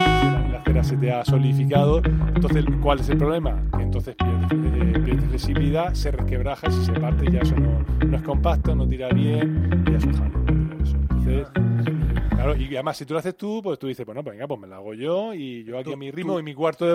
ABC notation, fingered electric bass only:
X:1
M:4/4
L:1/16
Q:"Swing 16ths" 1/4=98
K:C#mix
V:1 name="Fingered electric bass" clef=bass
G,,, z G,,, z C,, C,2 z C,3 C, A,,,2 G,,,2 | G,,,3 F,,,2 z G,,,2 F,,,2 z E,,2 z C,,2 | G,,,3 F,,,2 z G,,,2 F,,,2 z E,,2 z C,,2 | C,,3 B,,,2 z C,,2 B,,,2 z A,,2 z E,,2 |
C,,3 B,,,2 z C,,2 B,,,2 z A,,2 z A,,, G,,, | G,,,2 z12 z2 |]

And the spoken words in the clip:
se la, la cera se te ha solidificado. Entonces, ¿cuál es el problema? Que entonces pierde, eh, pierde flexibilidad, se resquebraja y si se parte ya eso no, no es compacto, no tira bien y ya es un jaleo para tirar eso. Entonces, madre mía. Claro, y además si tú lo haces tú, pues tú dices, bueno, pues venga, pues me lo hago yo y yo aquí a mi ritmo tú- en mi cuarto de